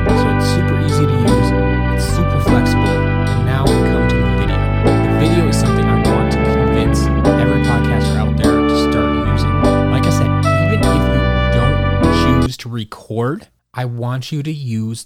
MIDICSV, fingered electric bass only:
0, 0, Header, 1, 2, 480
1, 0, Start_track
1, 0, Key_signature, 1, "major"
1, 0, Tempo, 795756
1, 52, Time_signature, 6, 3, 24, 8
1, 7517, End_track
2, 0, Start_track
2, 0, Title_t, "Fingered electric bass"
2, 0, Program_c, 0, 33
2, 51, Note_on_c, 0, 31, 104
2, 747, Note_off_c, 0, 31, 0
2, 776, Note_on_c, 0, 35, 91
2, 1229, Note_off_c, 0, 35, 0
2, 1257, Note_on_c, 0, 30, 73
2, 1475, Note_off_c, 0, 30, 0
2, 1489, Note_on_c, 0, 31, 104
2, 2185, Note_off_c, 0, 31, 0
2, 2205, Note_on_c, 0, 35, 103
2, 2664, Note_off_c, 0, 35, 0
2, 2687, Note_on_c, 0, 31, 87
2, 2910, Note_off_c, 0, 31, 0
2, 2927, Note_on_c, 0, 33, 109
2, 3625, Note_off_c, 0, 33, 0
2, 3649, Note_on_c, 0, 37, 101
2, 4106, Note_off_c, 0, 37, 0
2, 4136, Note_on_c, 0, 37, 85
2, 4354, Note_off_c, 0, 37, 0
2, 4378, Note_on_c, 0, 38, 101
2, 5071, Note_off_c, 0, 38, 0
2, 5092, Note_on_c, 0, 38, 105
2, 5548, Note_off_c, 0, 38, 0
2, 5572, Note_on_c, 0, 30, 81
2, 5793, Note_off_c, 0, 30, 0
2, 5814, Note_on_c, 0, 31, 106
2, 6510, Note_off_c, 0, 31, 0
2, 6532, Note_on_c, 0, 35, 90
2, 6990, Note_off_c, 0, 35, 0
2, 7014, Note_on_c, 0, 30, 85
2, 7236, Note_off_c, 0, 30, 0
2, 7259, Note_on_c, 0, 28, 93
2, 7517, Note_off_c, 0, 28, 0
2, 7517, End_track
0, 0, End_of_file